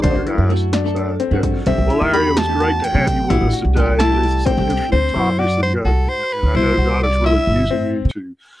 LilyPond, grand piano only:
\new Staff \with { instrumentName = "Grand piano" } { \time 7/8 \key d \mixolydian \tempo 4 = 129 d'8 e'4 d'4 c'4 | c'8 e'8 g'4 fis'4 r8 | e'8 fis'4 e'4 c'4 | c'8 e'8 fis'4 fis'4 r8 |
e'8 fis'4 e'4 c'4 | }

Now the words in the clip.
with your guys. So good. Absolutely. Well, Larry, it was great to have you with us today. These are some interesting topics, and God, and, and I know God is really using you to